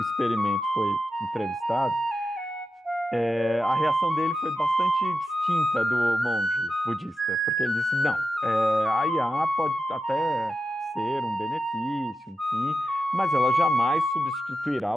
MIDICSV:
0, 0, Header, 1, 2, 480
1, 0, Start_track
1, 0, Tempo, 974026
1, 1648, Time_signature, 4, 2, 24, 8
1, 2127, Tempo, 949367
1, 5487, Tempo, 961538
1, 7402, End_track
2, 0, Start_track
2, 0, Title_t, "Flute"
2, 0, Program_c, 0, 73
2, 0, Note_on_c, 0, 87, 65
2, 181, Note_on_c, 0, 85, 71
2, 189, Note_off_c, 0, 87, 0
2, 300, Note_off_c, 0, 85, 0
2, 303, Note_on_c, 0, 84, 70
2, 543, Note_off_c, 0, 84, 0
2, 546, Note_on_c, 0, 82, 65
2, 677, Note_on_c, 0, 80, 67
2, 684, Note_off_c, 0, 82, 0
2, 791, Note_off_c, 0, 80, 0
2, 794, Note_on_c, 0, 82, 69
2, 1039, Note_on_c, 0, 80, 70
2, 1047, Note_off_c, 0, 82, 0
2, 1166, Note_on_c, 0, 78, 71
2, 1173, Note_off_c, 0, 80, 0
2, 1297, Note_off_c, 0, 78, 0
2, 1405, Note_on_c, 0, 77, 63
2, 1644, Note_off_c, 0, 77, 0
2, 1650, Note_on_c, 0, 73, 72
2, 1770, Note_off_c, 0, 73, 0
2, 1777, Note_on_c, 0, 84, 71
2, 2020, Note_on_c, 0, 85, 61
2, 2027, Note_off_c, 0, 84, 0
2, 2133, Note_off_c, 0, 85, 0
2, 2137, Note_on_c, 0, 87, 71
2, 2250, Note_off_c, 0, 87, 0
2, 2257, Note_on_c, 0, 84, 76
2, 2494, Note_on_c, 0, 85, 60
2, 2502, Note_off_c, 0, 84, 0
2, 2610, Note_off_c, 0, 85, 0
2, 2616, Note_on_c, 0, 87, 79
2, 2858, Note_on_c, 0, 89, 70
2, 2866, Note_off_c, 0, 87, 0
2, 3091, Note_on_c, 0, 90, 76
2, 3099, Note_off_c, 0, 89, 0
2, 3325, Note_off_c, 0, 90, 0
2, 3328, Note_on_c, 0, 87, 67
2, 3462, Note_off_c, 0, 87, 0
2, 3571, Note_on_c, 0, 92, 73
2, 3814, Note_on_c, 0, 90, 74
2, 3821, Note_off_c, 0, 92, 0
2, 4051, Note_on_c, 0, 89, 71
2, 4059, Note_off_c, 0, 90, 0
2, 4177, Note_on_c, 0, 87, 78
2, 4185, Note_off_c, 0, 89, 0
2, 4420, Note_on_c, 0, 85, 67
2, 4427, Note_off_c, 0, 87, 0
2, 4539, Note_on_c, 0, 84, 74
2, 4547, Note_off_c, 0, 85, 0
2, 4652, Note_off_c, 0, 84, 0
2, 4655, Note_on_c, 0, 85, 67
2, 4891, Note_on_c, 0, 84, 62
2, 4899, Note_off_c, 0, 85, 0
2, 5010, Note_off_c, 0, 84, 0
2, 5013, Note_on_c, 0, 82, 74
2, 5249, Note_on_c, 0, 80, 66
2, 5257, Note_off_c, 0, 82, 0
2, 5477, Note_off_c, 0, 80, 0
2, 5480, Note_on_c, 0, 82, 76
2, 6057, Note_off_c, 0, 82, 0
2, 6197, Note_on_c, 0, 87, 70
2, 6444, Note_on_c, 0, 85, 75
2, 6451, Note_off_c, 0, 87, 0
2, 7170, Note_on_c, 0, 89, 73
2, 7177, Note_off_c, 0, 85, 0
2, 7402, Note_off_c, 0, 89, 0
2, 7402, End_track
0, 0, End_of_file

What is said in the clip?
experimento foi entrevistado, é, a reação dele foi bastante distinta do monge budista, porque ele disse: não, é, a IA pode até ser um benefício, enfim, mas ela jamais substituirá